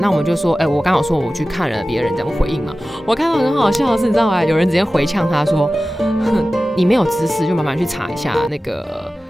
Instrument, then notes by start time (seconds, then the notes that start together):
nylon-string guitar
Already playing: C5
0.12 G3 D5
0.66 C5
0.94 A#4
1.20 F3 A4
1.46 G4
1.74 E3 A4
2.02 A#4
2.29 D3 F#4
2.81 D#3 G4
3.33 D3 A4
3.61 A#4
3.87 A3 C5
4.14 D5
4.41 G3 A#4
4.94 F3 D5
5.20 C5
5.46 G3 D5
5.74 D#5
5.99 A3 D5
6.26 A#4
6.53 G3 C5
7.05 A#4
7.29 A4
7.57 D#3 G4
7.82 F4
8.09 D3 A4
8.34 A#4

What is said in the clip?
那我们就说，哎，我刚好说我去看了别人怎么回应嘛，我看到很好笑的是，你知道吗？有人直接回呛他说，哼，你没有知识就慢慢去查一下那个。